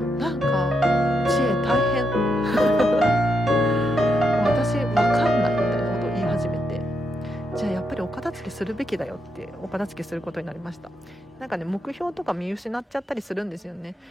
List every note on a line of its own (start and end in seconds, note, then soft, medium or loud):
0.00 0.46 D2 medium
0.00 0.46 F3 medium
0.00 0.46 A#3 medium
0.00 0.46 F4 medium
0.00 0.22 D5 medium
0.41 0.84 C#2 medium
0.41 0.73 C#5 loud
0.71 0.83 D#5 medium
0.82 1.24 F3 medium
0.82 1.25 A#3 medium
0.82 1.25 F4 medium
0.82 1.28 F5 loud
1.25 1.68 F3 medium
1.25 1.67 A#3 medium
1.25 1.68 F4 medium
1.25 1.68 C#5 loud
1.70 2.13 B1 medium
1.70 2.13 C#5 loud
2.12 2.55 D#3 medium
2.12 2.56 G#3 medium
2.12 2.56 G#4 medium
2.12 2.58 B4 loud
2.57 2.99 D#3 medium
2.57 2.99 G#3 medium
2.57 3.00 G#4 medium
2.57 2.78 D#5 loud
2.79 3.02 D#5 loud
3.01 3.48 A#1 medium
3.01 3.48 F5 loud
3.47 3.95 D#3 medium
3.47 3.95 A#3 medium
3.47 3.95 G#4 medium
3.47 3.97 C#5 loud
3.97 4.43 D#3 medium
3.97 4.44 A#3 medium
3.97 4.44 G#4 medium
3.97 4.22 D#5 loud
4.21 4.34 F5 loud
4.33 4.46 D#5 medium
4.45 4.97 A#1 medium
4.45 4.97 D5 loud
4.97 5.55 F3 medium
4.97 5.55 A#3 medium
4.97 5.55 G#4 medium
4.97 5.12 F5 loud
5.10 5.26 D5 medium
5.26 5.58 D#5 loud
5.58 6.21 F3 medium
5.58 6.21 A#3 medium
5.58 6.21 G#4 medium
5.58 6.24 D5 medium
6.23 9.55 D#2 medium
6.23 9.55 A#2 medium
6.23 7.54 D#5 medium
7.51 10.82 F#4 medium
7.51 10.84 A#4 soft
7.51 10.85 D#5 medium